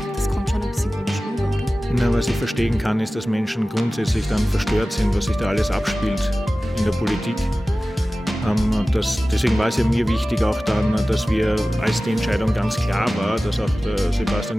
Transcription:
Already playing: D3 A#3 G4 A5
0.02 G3, closed hi-hat
0.17 G1 A#3, closed hi-hat
0.32 G3, kick, closed hi-hat
0.47 G1 G3 A#4, kick, closed hi-hat
0.62 A#3, closed hi-hat
0.77 G1 G3 A4, kick, closed hi-hat
0.92 D4, closed hi-hat
1.07 G2 G4, snare, closed hi-hat
1.22 G3
1.37 G1 G3 G4, closed hi-hat
1.52 G4, closed hi-hat
1.67 G1 G3, kick, closed hi-hat
1.82 G1 A#3, closed hi-hat
1.97 G1 A#3, snare, closed hi-hat
2.12 D4, closed hi-hat
2.27 G1 G4, snare, closed hi-hat
2.42 G3, closed hi-hat
2.57 G1 A#3, closed hi-hat
2.72 G3, kick, closed hi-hat
3.77 clap
4.07 G1 D3 G3 A#3 F4, kick, closed hi-hat, crash, tambourine
4.22 G1 A#3, closed hi-hat
4.37 G1 A#3, open hi-hat, tambourine
4.52 D4, closed hi-hat, tambourine
4.67 G1 G4 A#4 A#5, snare, clap, closed hi-hat, tambourine
4.82 G3, closed hi-hat
4.97 G1 A#3, open hi-hat, tambourine
5.12 G3, kick, closed hi-hat, tambourine
5.27 G1 G3 D5 D6, kick, closed hi-hat, tambourine
5.42 A#3, closed hi-hat
5.57 G1 G3, kick, open hi-hat, tambourine
5.72 D4, closed hi-hat, tambourine
5.87 G1 G4, snare, clap, closed hi-hat, tambourine
6.02 G3, closed hi-hat
6.17 G1 G3, open hi-hat, tambourine
6.32 G4, closed hi-hat, tambourine
6.47 F1 C3 F3 C4 C5 E5 C6, kick, closed hi-hat, tambourine
6.62 F1 A3, closed hi-hat
6.77 F1 A3, open hi-hat, tambourine
6.92 C4, closed hi-hat, tambourine
7.07 F1 F4 A#4 A#5, snare, clap, closed hi-hat, tambourine
7.22 F3, closed hi-hat
7.37 F1 A3, open hi-hat, tambourine
7.52 F3, kick, closed hi-hat, tambourine
7.67 F1 F3 A4 A5, kick, closed hi-hat, tambourine
7.82 A3, closed hi-hat
7.97 F1 F3, kick, open hi-hat, tambourine
8.12 C4, closed hi-hat, tambourine
8.27 F1 F4, snare, clap, closed hi-hat, tambourine
8.42 F3, closed hi-hat
8.57 F1 F3, kick, open hi-hat, tambourine
8.72 F4, closed hi-hat, tambourine
8.87 C2 G3 A#3 C4, kick, closed hi-hat, tambourine
9.02 C2 E4, closed hi-hat
9.17 C2 E4, open hi-hat, tambourine
9.32 G4, closed hi-hat, tambourine
9.47 C2 A#4 C5 A#5, snare, clap, closed hi-hat, tambourine
9.62 C4, closed hi-hat
9.77 C2 E4, open hi-hat, tambourine
9.92 C4, kick, closed hi-hat, tambourine
10.07 C2 C4 D5 D6, kick, closed hi-hat, tambourine
10.22 E4, closed hi-hat
10.37 C2 C4, kick, open hi-hat, tambourine
10.52 G4, closed hi-hat, tambourine
10.67 C2 C5, snare, clap, closed hi-hat, tambourine
10.82 C4, closed hi-hat
10.97 C2 C4, open hi-hat, tambourine
11.12 C5, closed hi-hat, tambourine
11.27 A#1 D3 A#3 C4 F4 C5 C6, kick, closed hi-hat, tambourine
11.42 A#1 D4, closed hi-hat
11.57 A#1 D4, open hi-hat, tambourine
11.72 F4, closed hi-hat, tambourine
11.88 A#1 A#4 A#5, snare, clap, closed hi-hat, tambourine
12.02 A#3, closed hi-hat
12.18 A#1 D4, open hi-hat, tambourine
12.32 A#3, kick, closed hi-hat, tambourine
12.48 A#1 A#3 D5 D6, kick, closed hi-hat, tambourine
12.62 D4, closed hi-hat
12.77 A#1 F4, kick, open hi-hat, tambourine
12.92 A#4, closed hi-hat, tambourine
13.07 F2 A#3, snare, clap, closed hi-hat, tambourine
13.22 A#4, closed hi-hat
13.37 A#1 A#3, kick, open hi-hat, tambourine
13.52 A#3, closed hi-hat, tambourine
13.67 G1 G3, kick, closed hi-hat, tambourine
13.82 G1 A#3, closed hi-hat
13.97 G1 A#3, open hi-hat, tambourine
14.12 D4, closed hi-hat, tambourine
14.27 G1 G4 D5 D6, snare, clap, closed hi-hat, tambourine
14.42 G3, closed hi-hat

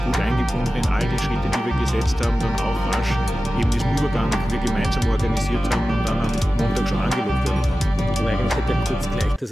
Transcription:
Already playing: G1 F3 G3 D4 G4 A#4
0.14 A#1 G3, clap, closed hi-hat
0.31 G4, mid tom
0.49 D1 F3, closed hi-hat
0.66 D3, closed hi-hat
0.83 G1 D3, kick, closed hi-hat
1.01 G3, closed hi-hat, mid tom
1.18 G4, closed hi-hat
1.36 F3
1.53 G4, clap, closed hi-hat
1.71 C2 G4
1.88 F3, closed hi-hat
2.01 closed hi-hat
2.06 D3, kick
2.23 G1 G3, kick, closed hi-hat
2.40 G3, closed hi-hat, mid tom
2.58 G4, closed hi-hat
2.76 F3
2.93 A#1 G3, clap, closed hi-hat
3.10 G4, mid tom
3.28 D1 F3, closed hi-hat
3.45 D3, closed hi-hat
3.63 G1 D3, kick
3.72 closed hi-hat
3.80 G3, closed hi-hat, mid tom
3.97 G4, closed hi-hat
4.15 F3
4.32 F1 G4, clap, closed hi-hat
4.50 D1 G3, closed hi-hat
4.67 G3, closed hi-hat
4.85 G4, kick, closed hi-hat
5.02 G1 G3 D5, kick, closed hi-hat
5.19 G3, closed hi-hat, mid tom
5.37 G4, closed hi-hat
5.54 F3
5.72 A#1 G3, clap, closed hi-hat
5.89 G4, mid tom
6.07 D1 F3, closed hi-hat
6.24 D3, closed hi-hat
6.29 closed hi-hat
6.34 closed hi-hat
6.38 closed hi-hat
6.42 G1 D3, kick, closed hi-hat
6.59 G3, closed hi-hat, mid tom
6.76 G4, closed hi-hat
6.94 F3
7.11 G4, clap, closed hi-hat
7.29 C2 G4
7.46 F3, closed hi-hat
7.64 D3, kick, closed hi-hat
7.81 G1 G3, kick, closed hi-hat
7.99 G3, closed hi-hat, mid tom
8.16 G4, closed hi-hat
8.34 F3
8.51 A#1 G3, clap, closed hi-hat
8.68 G4, mid tom
8.71 mid tom
8.74 mid tom
8.86 D1 F3, closed hi-hat
9.03 D3, closed hi-hat
9.21 G1 D3, kick, closed hi-hat

